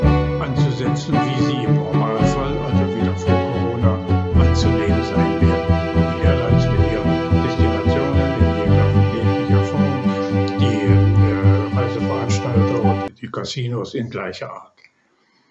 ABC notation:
X:1
M:4/4
L:1/8
Q:1/4=111
K:Glyd
V:1 name="Flute section"
z8 | z8 | z8 | z8 |
z8 | z6 z g |]
V:2 name="Violin section"
B4 A4- | A8 | B B B B B B B B | B B B B B B B B |
B B B B B B B B | B B B B B B B B |]
V:3 name="Violin section"
F z D F F F D F | F z C F F F C F | G G G G G G G G | G G G G G G G G |
G G G G G G G G | G G G G G G G G |]
V:4 name="Viola section"
D z D D D D D D | C z C C C C C C | E E E E E E E E | E E E E E E E E |
D D D D D D D D | D D D D D D D D |]
V:5 name="Cello section" clef=bass
D, z D, D, D, D, D, D, | F,, z F,, F,, F,, F,, F,, F,, | E,, E,, E,, E,, E,, E,, E,, E,, | E,, E,, E,, E,, E,, E,, E,, E,, |
G,, G,, G,, G,, G,, G,, G,, G,, | G,, G,, G,, G,, G,, G,, G,, G,, |]
V:6 name="Double bass section" clef=bass
D,, z6 z | F,,, z6 z | E,,, z6 z | E,,, z6 z |
G,,, z6 z | G,,, z6 z |]